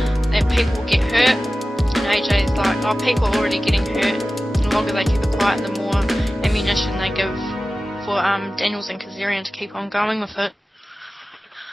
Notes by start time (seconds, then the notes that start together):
Already playing: G#1 B3 D#4 F#4 A#4 B4 A#5
0.06 B3 D#4 F#4 A#4, closed hi-hat
0.15 closed hi-hat
0.24 closed hi-hat
0.40 C#2 B3 D#4 F#4 A#4, kick, closed hi-hat
0.50 snare, closed hi-hat
0.58 snare, closed hi-hat
0.66 B3 D#4 F#4 C#5, kick
0.75 closed hi-hat
0.92 A2 C#4 D#4 G#4 B4, kick, closed hi-hat
1.02 snare, closed hi-hat
1.10 closed hi-hat
1.18 C#4 D#4 G#4 B4, closed hi-hat
1.27 snare, closed hi-hat
1.43 C#4 D#4 G#4 B4, closed hi-hat
1.53 closed hi-hat
1.61 closed hi-hat
1.79 kick, closed hi-hat
1.88 closed hi-hat
1.95 C#4 D#4 G#4 C#5, snare, closed hi-hat
2.13 closed hi-hat
2.30 C#4 D#4 G#4 B4, kick, closed hi-hat
2.39 closed hi-hat
2.48 kick, closed hi-hat
2.56 C#4 D#4 G#4 B4, closed hi-hat
2.65 snare, closed hi-hat
2.81 C#4 D#4 G#4 B4, closed hi-hat
2.91 closed hi-hat
2.99 closed hi-hat
3.17 kick, closed hi-hat
3.26 snare, closed hi-hat
3.33 C#4 D#4 G#4 C#5, snare, closed hi-hat
3.51 closed hi-hat
3.68 A3 C#4 D#4 G#4 B4, kick, closed hi-hat
3.77 snare, closed hi-hat
3.86 closed hi-hat
3.94 C#4 D#4 G#4 B4, closed hi-hat
4.03 snare, closed hi-hat
4.19 C#4 D#4 G#4 B4, closed hi-hat
4.29 closed hi-hat
4.37 closed hi-hat
4.55 kick, closed hi-hat
4.64 closed hi-hat
4.71 C#4 D#4 G#4 C#5, snare, closed hi-hat
4.89 closed hi-hat
5.05 C#4 D#4 G#4 B4, kick, closed hi-hat
5.15 closed hi-hat
5.24 kick, closed hi-hat
5.32 C#4 D#4 G#4 B4, closed hi-hat
5.41 snare, closed hi-hat
5.57 C#4 D#4 G#4 B4, closed hi-hat
5.67 closed hi-hat
5.75 closed hi-hat
5.92 C#4 D#4 G#4 B4, kick, closed hi-hat
6.02 snare, closed hi-hat
6.10 snare, closed hi-hat
6.18 C#4 D#4 G#4 D#5, kick
6.27 closed hi-hat
6.42 G#2 B3 D#4 F#4 A#4, kick, crash, impact
6.46 A#4